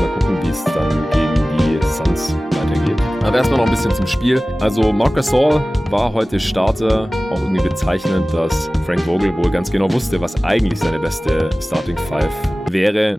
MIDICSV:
0, 0, Header, 1, 6, 480
1, 0, Start_track
1, 0, Tempo, 461538
1, 218, Time_signature, 4, 2, 24, 8
1, 13202, End_track
2, 0, Start_track
2, 0, Title_t, "Grand piano"
2, 0, Program_c, 0, 0
2, 0, Note_on_c, 0, 70, 94
2, 416, Note_off_c, 0, 70, 0
2, 685, Note_on_c, 0, 74, 107
2, 1148, Note_off_c, 0, 74, 0
2, 1164, Note_on_c, 0, 74, 106
2, 1644, Note_on_c, 0, 72, 101
2, 1666, Note_off_c, 0, 74, 0
2, 1700, Note_off_c, 0, 72, 0
2, 1883, Note_on_c, 0, 70, 85
2, 2337, Note_off_c, 0, 70, 0
2, 3564, Note_on_c, 0, 70, 100
2, 3788, Note_off_c, 0, 70, 0
2, 3804, Note_on_c, 0, 70, 103
2, 4044, Note_on_c, 0, 72, 99
2, 4059, Note_off_c, 0, 70, 0
2, 4506, Note_off_c, 0, 72, 0
2, 4522, Note_on_c, 0, 72, 93
2, 5002, Note_on_c, 0, 68, 77
2, 5025, Note_off_c, 0, 72, 0
2, 5467, Note_off_c, 0, 68, 0
2, 5483, Note_on_c, 0, 68, 80
2, 5722, Note_on_c, 0, 70, 94
2, 5738, Note_off_c, 0, 68, 0
2, 6176, Note_off_c, 0, 70, 0
2, 7403, Note_on_c, 0, 70, 92
2, 7882, Note_on_c, 0, 72, 103
2, 7905, Note_off_c, 0, 70, 0
2, 8347, Note_off_c, 0, 72, 0
2, 8363, Note_on_c, 0, 72, 98
2, 8842, Note_on_c, 0, 70, 90
2, 8865, Note_off_c, 0, 72, 0
2, 9322, Note_on_c, 0, 67, 85
2, 9345, Note_off_c, 0, 70, 0
2, 9378, Note_off_c, 0, 67, 0
2, 9562, Note_on_c, 0, 68, 81
2, 10016, Note_off_c, 0, 68, 0
2, 11243, Note_on_c, 0, 70, 93
2, 11723, Note_on_c, 0, 72, 97
2, 11745, Note_off_c, 0, 70, 0
2, 12188, Note_off_c, 0, 72, 0
2, 12204, Note_on_c, 0, 72, 93
2, 12259, Note_off_c, 0, 72, 0
2, 12444, Note_on_c, 0, 70, 85
2, 12496, Note_off_c, 0, 70, 0
2, 12611, Note_on_c, 0, 70, 65
2, 12685, Note_on_c, 0, 68, 83
2, 12691, Note_off_c, 0, 70, 0
2, 13138, Note_off_c, 0, 68, 0
2, 13165, Note_on_c, 0, 68, 82
2, 13202, Note_off_c, 0, 68, 0
2, 13202, End_track
3, 0, Start_track
3, 0, Title_t, "Analog polysynth"
3, 0, Program_c, 1, 90
3, 0, Note_on_c, 1, 60, 80
3, 0, Note_on_c, 1, 63, 72
3, 0, Note_on_c, 1, 65, 74
3, 0, Note_on_c, 1, 68, 85
3, 194, Note_off_c, 1, 60, 0
3, 194, Note_off_c, 1, 63, 0
3, 194, Note_off_c, 1, 65, 0
3, 194, Note_off_c, 1, 68, 0
3, 217, Note_on_c, 1, 58, 101
3, 217, Note_on_c, 1, 62, 92
3, 217, Note_on_c, 1, 67, 90
3, 217, Note_on_c, 1, 70, 109
3, 434, Note_off_c, 1, 58, 0
3, 434, Note_off_c, 1, 62, 0
3, 434, Note_off_c, 1, 67, 0
3, 434, Note_off_c, 1, 70, 0
3, 458, Note_on_c, 1, 58, 77
3, 458, Note_on_c, 1, 62, 71
3, 458, Note_on_c, 1, 67, 74
3, 458, Note_on_c, 1, 72, 89
3, 674, Note_off_c, 1, 58, 0
3, 674, Note_off_c, 1, 62, 0
3, 674, Note_off_c, 1, 67, 0
3, 674, Note_off_c, 1, 72, 0
3, 698, Note_on_c, 1, 58, 79
3, 698, Note_on_c, 1, 62, 71
3, 698, Note_on_c, 1, 67, 73
3, 698, Note_on_c, 1, 70, 87
3, 914, Note_off_c, 1, 58, 0
3, 914, Note_off_c, 1, 62, 0
3, 914, Note_off_c, 1, 67, 0
3, 914, Note_off_c, 1, 70, 0
3, 938, Note_on_c, 1, 58, 81
3, 938, Note_on_c, 1, 62, 73
3, 938, Note_on_c, 1, 67, 74
3, 938, Note_on_c, 1, 70, 89
3, 1154, Note_off_c, 1, 58, 0
3, 1154, Note_off_c, 1, 62, 0
3, 1154, Note_off_c, 1, 67, 0
3, 1154, Note_off_c, 1, 70, 0
3, 1178, Note_on_c, 1, 58, 98
3, 1178, Note_on_c, 1, 62, 88
3, 1178, Note_on_c, 1, 67, 91
3, 1178, Note_on_c, 1, 70, 111
3, 1394, Note_off_c, 1, 58, 0
3, 1394, Note_off_c, 1, 62, 0
3, 1394, Note_off_c, 1, 67, 0
3, 1394, Note_off_c, 1, 70, 0
3, 1418, Note_on_c, 1, 58, 77
3, 1418, Note_on_c, 1, 62, 72
3, 1418, Note_on_c, 1, 67, 70
3, 1418, Note_on_c, 1, 72, 88
3, 1634, Note_off_c, 1, 58, 0
3, 1634, Note_off_c, 1, 62, 0
3, 1634, Note_off_c, 1, 67, 0
3, 1634, Note_off_c, 1, 72, 0
3, 1658, Note_on_c, 1, 58, 78
3, 1658, Note_on_c, 1, 62, 73
3, 1658, Note_on_c, 1, 67, 71
3, 1658, Note_on_c, 1, 70, 87
3, 1874, Note_off_c, 1, 58, 0
3, 1874, Note_off_c, 1, 62, 0
3, 1874, Note_off_c, 1, 67, 0
3, 1874, Note_off_c, 1, 70, 0
3, 1899, Note_on_c, 1, 58, 80
3, 1899, Note_on_c, 1, 62, 75
3, 1899, Note_on_c, 1, 67, 76
3, 1899, Note_on_c, 1, 72, 89
3, 2114, Note_off_c, 1, 62, 0
3, 2114, Note_off_c, 1, 67, 0
3, 2115, Note_off_c, 1, 58, 0
3, 2115, Note_off_c, 1, 72, 0
3, 2138, Note_on_c, 1, 58, 99
3, 2138, Note_on_c, 1, 63, 92
3, 2138, Note_on_c, 1, 65, 93
3, 2138, Note_on_c, 1, 67, 112
3, 2354, Note_off_c, 1, 58, 0
3, 2354, Note_off_c, 1, 63, 0
3, 2354, Note_off_c, 1, 65, 0
3, 2354, Note_off_c, 1, 67, 0
3, 2378, Note_on_c, 1, 58, 80
3, 2378, Note_on_c, 1, 63, 73
3, 2378, Note_on_c, 1, 65, 71
3, 2378, Note_on_c, 1, 67, 84
3, 2594, Note_off_c, 1, 58, 0
3, 2594, Note_off_c, 1, 63, 0
3, 2594, Note_off_c, 1, 65, 0
3, 2594, Note_off_c, 1, 67, 0
3, 2618, Note_on_c, 1, 58, 96
3, 2618, Note_on_c, 1, 63, 89
3, 2618, Note_on_c, 1, 65, 85
3, 2618, Note_on_c, 1, 67, 106
3, 2834, Note_off_c, 1, 58, 0
3, 2834, Note_off_c, 1, 63, 0
3, 2834, Note_off_c, 1, 65, 0
3, 2834, Note_off_c, 1, 67, 0
3, 2858, Note_on_c, 1, 58, 96
3, 2858, Note_on_c, 1, 63, 86
3, 2858, Note_on_c, 1, 65, 84
3, 2858, Note_on_c, 1, 67, 106
3, 3074, Note_off_c, 1, 58, 0
3, 3074, Note_off_c, 1, 63, 0
3, 3074, Note_off_c, 1, 65, 0
3, 3074, Note_off_c, 1, 67, 0
3, 3098, Note_on_c, 1, 58, 119
3, 3098, Note_on_c, 1, 62, 109
3, 3098, Note_on_c, 1, 65, 109
3, 3098, Note_on_c, 1, 70, 127
3, 3314, Note_off_c, 1, 58, 0
3, 3314, Note_off_c, 1, 62, 0
3, 3314, Note_off_c, 1, 65, 0
3, 3314, Note_off_c, 1, 70, 0
3, 3338, Note_on_c, 1, 58, 90
3, 3338, Note_on_c, 1, 62, 86
3, 3338, Note_on_c, 1, 65, 87
3, 3338, Note_on_c, 1, 70, 104
3, 3554, Note_off_c, 1, 58, 0
3, 3554, Note_off_c, 1, 62, 0
3, 3554, Note_off_c, 1, 65, 0
3, 3554, Note_off_c, 1, 70, 0
3, 3578, Note_on_c, 1, 58, 97
3, 3578, Note_on_c, 1, 62, 86
3, 3578, Note_on_c, 1, 65, 85
3, 3578, Note_on_c, 1, 70, 104
3, 3794, Note_off_c, 1, 58, 0
3, 3794, Note_off_c, 1, 62, 0
3, 3794, Note_off_c, 1, 65, 0
3, 3794, Note_off_c, 1, 70, 0
3, 3818, Note_on_c, 1, 58, 95
3, 3818, Note_on_c, 1, 62, 86
3, 3818, Note_on_c, 1, 65, 88
3, 3818, Note_on_c, 1, 70, 106
3, 4034, Note_off_c, 1, 58, 0
3, 4034, Note_off_c, 1, 62, 0
3, 4034, Note_off_c, 1, 65, 0
3, 4034, Note_off_c, 1, 70, 0
3, 13202, End_track
4, 0, Start_track
4, 0, Title_t, "String machine"
4, 0, Program_c, 2, 50
4, 0, Note_on_c, 2, 51, 83
4, 0, Note_on_c, 2, 56, 77
4, 0, Note_on_c, 2, 65, 92
4, 180, Note_off_c, 2, 51, 0
4, 180, Note_off_c, 2, 56, 0
4, 180, Note_off_c, 2, 65, 0
4, 218, Note_on_c, 2, 50, 84
4, 218, Note_on_c, 2, 58, 78
4, 218, Note_on_c, 2, 67, 94
4, 2119, Note_off_c, 2, 50, 0
4, 2119, Note_off_c, 2, 58, 0
4, 2119, Note_off_c, 2, 67, 0
4, 2138, Note_on_c, 2, 51, 77
4, 2138, Note_on_c, 2, 55, 73
4, 2138, Note_on_c, 2, 65, 86
4, 3085, Note_off_c, 2, 65, 0
4, 3088, Note_off_c, 2, 51, 0
4, 3089, Note_off_c, 2, 55, 0
4, 3097, Note_on_c, 2, 50, 74
4, 3097, Note_on_c, 2, 58, 71
4, 3098, Note_on_c, 2, 65, 81
4, 4045, Note_off_c, 2, 65, 0
4, 4048, Note_off_c, 2, 50, 0
4, 4048, Note_off_c, 2, 58, 0
4, 4057, Note_on_c, 2, 65, 86
4, 4058, Note_on_c, 2, 48, 75
4, 4058, Note_on_c, 2, 56, 69
4, 5959, Note_off_c, 2, 48, 0
4, 5959, Note_off_c, 2, 56, 0
4, 5959, Note_off_c, 2, 65, 0
4, 5978, Note_on_c, 2, 46, 78
4, 5978, Note_on_c, 2, 66, 89
4, 5979, Note_on_c, 2, 56, 69
4, 7879, Note_off_c, 2, 46, 0
4, 7879, Note_off_c, 2, 56, 0
4, 7879, Note_off_c, 2, 66, 0
4, 7897, Note_on_c, 2, 51, 76
4, 7897, Note_on_c, 2, 58, 70
4, 7898, Note_on_c, 2, 67, 86
4, 9799, Note_off_c, 2, 67, 0
4, 9818, Note_on_c, 2, 68, 86
4, 11699, Note_off_c, 2, 51, 0
4, 11699, Note_off_c, 2, 58, 0
4, 11719, Note_off_c, 2, 68, 0
4, 11738, Note_on_c, 2, 48, 81
4, 11738, Note_on_c, 2, 56, 72
4, 11738, Note_on_c, 2, 65, 87
4, 13202, Note_off_c, 2, 48, 0
4, 13202, Note_off_c, 2, 56, 0
4, 13202, Note_off_c, 2, 65, 0
4, 13202, End_track
5, 0, Start_track
5, 0, Title_t, "FM bass"
5, 0, Program_c, 3, 39
5, 219, Note_on_c, 3, 31, 114
5, 310, Note_off_c, 3, 31, 0
5, 458, Note_on_c, 3, 31, 104
5, 550, Note_off_c, 3, 31, 0
5, 819, Note_on_c, 3, 31, 100
5, 910, Note_off_c, 3, 31, 0
5, 939, Note_on_c, 3, 31, 99
5, 1030, Note_off_c, 3, 31, 0
5, 1181, Note_on_c, 3, 31, 110
5, 1272, Note_off_c, 3, 31, 0
5, 1416, Note_on_c, 3, 31, 102
5, 1508, Note_off_c, 3, 31, 0
5, 1659, Note_on_c, 3, 31, 108
5, 1750, Note_off_c, 3, 31, 0
5, 1900, Note_on_c, 3, 38, 93
5, 1991, Note_off_c, 3, 38, 0
5, 2139, Note_on_c, 3, 39, 109
5, 2230, Note_off_c, 3, 39, 0
5, 2379, Note_on_c, 3, 39, 103
5, 2470, Note_off_c, 3, 39, 0
5, 2739, Note_on_c, 3, 39, 101
5, 2830, Note_off_c, 3, 39, 0
5, 2858, Note_on_c, 3, 39, 100
5, 2950, Note_off_c, 3, 39, 0
5, 3101, Note_on_c, 3, 34, 108
5, 3192, Note_off_c, 3, 34, 0
5, 3338, Note_on_c, 3, 34, 98
5, 3430, Note_off_c, 3, 34, 0
5, 3578, Note_on_c, 3, 34, 105
5, 3670, Note_off_c, 3, 34, 0
5, 3818, Note_on_c, 3, 31, 97
5, 3909, Note_off_c, 3, 31, 0
5, 4058, Note_on_c, 3, 29, 101
5, 4150, Note_off_c, 3, 29, 0
5, 4298, Note_on_c, 3, 29, 94
5, 4390, Note_off_c, 3, 29, 0
5, 4658, Note_on_c, 3, 29, 85
5, 4750, Note_off_c, 3, 29, 0
5, 4778, Note_on_c, 3, 29, 92
5, 4870, Note_off_c, 3, 29, 0
5, 5021, Note_on_c, 3, 29, 96
5, 5112, Note_off_c, 3, 29, 0
5, 5255, Note_on_c, 3, 29, 94
5, 5348, Note_off_c, 3, 29, 0
5, 5498, Note_on_c, 3, 29, 99
5, 5590, Note_off_c, 3, 29, 0
5, 5739, Note_on_c, 3, 27, 93
5, 5830, Note_off_c, 3, 27, 0
5, 5978, Note_on_c, 3, 30, 96
5, 6070, Note_off_c, 3, 30, 0
5, 6219, Note_on_c, 3, 30, 91
5, 6310, Note_off_c, 3, 30, 0
5, 6579, Note_on_c, 3, 30, 86
5, 6670, Note_off_c, 3, 30, 0
5, 6698, Note_on_c, 3, 30, 92
5, 6790, Note_off_c, 3, 30, 0
5, 6940, Note_on_c, 3, 30, 97
5, 7031, Note_off_c, 3, 30, 0
5, 7175, Note_on_c, 3, 30, 99
5, 7268, Note_off_c, 3, 30, 0
5, 7417, Note_on_c, 3, 30, 97
5, 7509, Note_off_c, 3, 30, 0
5, 7658, Note_on_c, 3, 37, 90
5, 7750, Note_off_c, 3, 37, 0
5, 7898, Note_on_c, 3, 39, 98
5, 7990, Note_off_c, 3, 39, 0
5, 8138, Note_on_c, 3, 39, 106
5, 8230, Note_off_c, 3, 39, 0
5, 8499, Note_on_c, 3, 39, 87
5, 8590, Note_off_c, 3, 39, 0
5, 8618, Note_on_c, 3, 39, 90
5, 8710, Note_off_c, 3, 39, 0
5, 8861, Note_on_c, 3, 39, 105
5, 8952, Note_off_c, 3, 39, 0
5, 9096, Note_on_c, 3, 39, 100
5, 9188, Note_off_c, 3, 39, 0
5, 9339, Note_on_c, 3, 39, 106
5, 9430, Note_off_c, 3, 39, 0
5, 9579, Note_on_c, 3, 31, 89
5, 9670, Note_off_c, 3, 31, 0
5, 9819, Note_on_c, 3, 32, 94
5, 9910, Note_off_c, 3, 32, 0
5, 10059, Note_on_c, 3, 32, 95
5, 10150, Note_off_c, 3, 32, 0
5, 10419, Note_on_c, 3, 32, 93
5, 10510, Note_off_c, 3, 32, 0
5, 10538, Note_on_c, 3, 32, 91
5, 10630, Note_off_c, 3, 32, 0
5, 10781, Note_on_c, 3, 32, 100
5, 10872, Note_off_c, 3, 32, 0
5, 11016, Note_on_c, 3, 32, 95
5, 11108, Note_off_c, 3, 32, 0
5, 11258, Note_on_c, 3, 32, 94
5, 11350, Note_off_c, 3, 32, 0
5, 11498, Note_on_c, 3, 31, 83
5, 11590, Note_off_c, 3, 31, 0
5, 11738, Note_on_c, 3, 29, 100
5, 11830, Note_off_c, 3, 29, 0
5, 11979, Note_on_c, 3, 29, 93
5, 12070, Note_off_c, 3, 29, 0
5, 12338, Note_on_c, 3, 29, 87
5, 12430, Note_off_c, 3, 29, 0
5, 12459, Note_on_c, 3, 29, 92
5, 12550, Note_off_c, 3, 29, 0
5, 12701, Note_on_c, 3, 29, 91
5, 12792, Note_off_c, 3, 29, 0
5, 12935, Note_on_c, 3, 29, 95
5, 13028, Note_off_c, 3, 29, 0
5, 13202, End_track
6, 0, Start_track
6, 0, Title_t, "Drums"
6, 218, Note_on_c, 9, 36, 117
6, 218, Note_on_c, 9, 42, 75
6, 322, Note_off_c, 9, 36, 0
6, 322, Note_off_c, 9, 42, 0
6, 458, Note_on_c, 9, 42, 74
6, 562, Note_off_c, 9, 42, 0
6, 696, Note_on_c, 9, 38, 115
6, 697, Note_on_c, 9, 42, 82
6, 800, Note_off_c, 9, 38, 0
6, 801, Note_off_c, 9, 42, 0
6, 938, Note_on_c, 9, 42, 77
6, 940, Note_on_c, 9, 56, 63
6, 1042, Note_off_c, 9, 42, 0
6, 1044, Note_off_c, 9, 56, 0
6, 1181, Note_on_c, 9, 36, 92
6, 1181, Note_on_c, 9, 42, 79
6, 1285, Note_off_c, 9, 36, 0
6, 1285, Note_off_c, 9, 42, 0
6, 1416, Note_on_c, 9, 36, 93
6, 1417, Note_on_c, 9, 42, 74
6, 1520, Note_off_c, 9, 36, 0
6, 1521, Note_off_c, 9, 42, 0
6, 1657, Note_on_c, 9, 45, 96
6, 1658, Note_on_c, 9, 38, 113
6, 1658, Note_on_c, 9, 42, 78
6, 1761, Note_off_c, 9, 45, 0
6, 1762, Note_off_c, 9, 38, 0
6, 1762, Note_off_c, 9, 42, 0
6, 1896, Note_on_c, 9, 42, 84
6, 1900, Note_on_c, 9, 36, 90
6, 2000, Note_off_c, 9, 42, 0
6, 2004, Note_off_c, 9, 36, 0
6, 2139, Note_on_c, 9, 36, 117
6, 2139, Note_on_c, 9, 42, 76
6, 2243, Note_off_c, 9, 36, 0
6, 2243, Note_off_c, 9, 42, 0
6, 2379, Note_on_c, 9, 42, 74
6, 2483, Note_off_c, 9, 42, 0
6, 2617, Note_on_c, 9, 38, 117
6, 2618, Note_on_c, 9, 42, 84
6, 2721, Note_off_c, 9, 38, 0
6, 2722, Note_off_c, 9, 42, 0
6, 2858, Note_on_c, 9, 42, 75
6, 2962, Note_off_c, 9, 42, 0
6, 2979, Note_on_c, 9, 47, 90
6, 3083, Note_off_c, 9, 47, 0
6, 3099, Note_on_c, 9, 48, 62
6, 3101, Note_on_c, 9, 36, 91
6, 3203, Note_off_c, 9, 48, 0
6, 3205, Note_off_c, 9, 36, 0
6, 3339, Note_on_c, 9, 47, 77
6, 3443, Note_off_c, 9, 47, 0
6, 3579, Note_on_c, 9, 45, 96
6, 3683, Note_off_c, 9, 45, 0
6, 3698, Note_on_c, 9, 45, 87
6, 3802, Note_off_c, 9, 45, 0
6, 3818, Note_on_c, 9, 43, 113
6, 3922, Note_off_c, 9, 43, 0
6, 3938, Note_on_c, 9, 43, 101
6, 4042, Note_off_c, 9, 43, 0
6, 4058, Note_on_c, 9, 36, 101
6, 4058, Note_on_c, 9, 42, 67
6, 4162, Note_off_c, 9, 36, 0
6, 4162, Note_off_c, 9, 42, 0
6, 4178, Note_on_c, 9, 45, 89
6, 4282, Note_off_c, 9, 45, 0
6, 4298, Note_on_c, 9, 36, 82
6, 4298, Note_on_c, 9, 42, 64
6, 4402, Note_off_c, 9, 36, 0
6, 4402, Note_off_c, 9, 42, 0
6, 4537, Note_on_c, 9, 42, 74
6, 4641, Note_off_c, 9, 42, 0
6, 4778, Note_on_c, 9, 42, 65
6, 4882, Note_off_c, 9, 42, 0
6, 5020, Note_on_c, 9, 42, 72
6, 5021, Note_on_c, 9, 36, 80
6, 5124, Note_off_c, 9, 42, 0
6, 5125, Note_off_c, 9, 36, 0
6, 5255, Note_on_c, 9, 36, 81
6, 5256, Note_on_c, 9, 42, 66
6, 5259, Note_on_c, 9, 45, 85
6, 5359, Note_off_c, 9, 36, 0
6, 5360, Note_off_c, 9, 42, 0
6, 5363, Note_off_c, 9, 45, 0
6, 5497, Note_on_c, 9, 42, 70
6, 5601, Note_off_c, 9, 42, 0
6, 5735, Note_on_c, 9, 42, 77
6, 5839, Note_off_c, 9, 42, 0
6, 5978, Note_on_c, 9, 36, 98
6, 5978, Note_on_c, 9, 42, 64
6, 6082, Note_off_c, 9, 36, 0
6, 6082, Note_off_c, 9, 42, 0
6, 6098, Note_on_c, 9, 45, 85
6, 6202, Note_off_c, 9, 45, 0
6, 6218, Note_on_c, 9, 42, 65
6, 6322, Note_off_c, 9, 42, 0
6, 6457, Note_on_c, 9, 42, 74
6, 6561, Note_off_c, 9, 42, 0
6, 6697, Note_on_c, 9, 42, 66
6, 6801, Note_off_c, 9, 42, 0
6, 6940, Note_on_c, 9, 42, 72
6, 6941, Note_on_c, 9, 36, 81
6, 7044, Note_off_c, 9, 42, 0
6, 7045, Note_off_c, 9, 36, 0
6, 7175, Note_on_c, 9, 36, 83
6, 7176, Note_on_c, 9, 42, 67
6, 7179, Note_on_c, 9, 45, 83
6, 7279, Note_off_c, 9, 36, 0
6, 7280, Note_off_c, 9, 42, 0
6, 7283, Note_off_c, 9, 45, 0
6, 7417, Note_on_c, 9, 42, 69
6, 7521, Note_off_c, 9, 42, 0
6, 7655, Note_on_c, 9, 42, 74
6, 7759, Note_off_c, 9, 42, 0
6, 7898, Note_on_c, 9, 36, 104
6, 7898, Note_on_c, 9, 42, 69
6, 8002, Note_off_c, 9, 36, 0
6, 8002, Note_off_c, 9, 42, 0
6, 8018, Note_on_c, 9, 45, 90
6, 8122, Note_off_c, 9, 45, 0
6, 8138, Note_on_c, 9, 36, 86
6, 8138, Note_on_c, 9, 42, 67
6, 8242, Note_off_c, 9, 36, 0
6, 8242, Note_off_c, 9, 42, 0
6, 8376, Note_on_c, 9, 38, 100
6, 8377, Note_on_c, 9, 42, 71
6, 8480, Note_off_c, 9, 38, 0
6, 8481, Note_off_c, 9, 42, 0
6, 8618, Note_on_c, 9, 42, 67
6, 8722, Note_off_c, 9, 42, 0
6, 8860, Note_on_c, 9, 42, 72
6, 8861, Note_on_c, 9, 36, 81
6, 8964, Note_off_c, 9, 42, 0
6, 8965, Note_off_c, 9, 36, 0
6, 9096, Note_on_c, 9, 36, 82
6, 9097, Note_on_c, 9, 42, 68
6, 9100, Note_on_c, 9, 45, 86
6, 9200, Note_off_c, 9, 36, 0
6, 9201, Note_off_c, 9, 42, 0
6, 9204, Note_off_c, 9, 45, 0
6, 9338, Note_on_c, 9, 38, 101
6, 9338, Note_on_c, 9, 42, 71
6, 9442, Note_off_c, 9, 38, 0
6, 9442, Note_off_c, 9, 42, 0
6, 9576, Note_on_c, 9, 42, 76
6, 9680, Note_off_c, 9, 42, 0
6, 9819, Note_on_c, 9, 36, 100
6, 9819, Note_on_c, 9, 42, 67
6, 9923, Note_off_c, 9, 36, 0
6, 9923, Note_off_c, 9, 42, 0
6, 10059, Note_on_c, 9, 42, 67
6, 10163, Note_off_c, 9, 42, 0
6, 10296, Note_on_c, 9, 38, 100
6, 10298, Note_on_c, 9, 42, 72
6, 10400, Note_off_c, 9, 38, 0
6, 10402, Note_off_c, 9, 42, 0
6, 10539, Note_on_c, 9, 42, 70
6, 10643, Note_off_c, 9, 42, 0
6, 10781, Note_on_c, 9, 36, 82
6, 10781, Note_on_c, 9, 42, 70
6, 10885, Note_off_c, 9, 36, 0
6, 10885, Note_off_c, 9, 42, 0
6, 11016, Note_on_c, 9, 36, 86
6, 11017, Note_on_c, 9, 42, 66
6, 11120, Note_off_c, 9, 36, 0
6, 11121, Note_off_c, 9, 42, 0
6, 11137, Note_on_c, 9, 47, 90
6, 11241, Note_off_c, 9, 47, 0
6, 11258, Note_on_c, 9, 38, 98
6, 11258, Note_on_c, 9, 42, 67
6, 11362, Note_off_c, 9, 38, 0
6, 11362, Note_off_c, 9, 42, 0
6, 11496, Note_on_c, 9, 42, 74
6, 11600, Note_off_c, 9, 42, 0
6, 11738, Note_on_c, 9, 36, 102
6, 11738, Note_on_c, 9, 42, 65
6, 11842, Note_off_c, 9, 36, 0
6, 11842, Note_off_c, 9, 42, 0
6, 11859, Note_on_c, 9, 45, 91
6, 11963, Note_off_c, 9, 45, 0
6, 11979, Note_on_c, 9, 36, 84
6, 11979, Note_on_c, 9, 42, 68
6, 12083, Note_off_c, 9, 36, 0
6, 12083, Note_off_c, 9, 42, 0
6, 12216, Note_on_c, 9, 38, 105
6, 12217, Note_on_c, 9, 42, 73
6, 12320, Note_off_c, 9, 38, 0
6, 12321, Note_off_c, 9, 42, 0
6, 12458, Note_on_c, 9, 42, 68
6, 12562, Note_off_c, 9, 42, 0
6, 12700, Note_on_c, 9, 42, 75
6, 12701, Note_on_c, 9, 36, 82
6, 12804, Note_off_c, 9, 42, 0
6, 12805, Note_off_c, 9, 36, 0
6, 12935, Note_on_c, 9, 36, 82
6, 12937, Note_on_c, 9, 42, 66
6, 12939, Note_on_c, 9, 45, 86
6, 13039, Note_off_c, 9, 36, 0
6, 13041, Note_off_c, 9, 42, 0
6, 13043, Note_off_c, 9, 45, 0
6, 13202, End_track
0, 0, End_of_file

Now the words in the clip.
mal gucken, wie es dann gegen die Suns weitergeht. Aber erstmal noch ein bisschen zum Spiel. Also Marc Gasol war heute Starter auch irgendwie bezeichnend, dass Frank Vogel wohl ganz genau wusste, was eigentlich seine beste Starting Five wäre.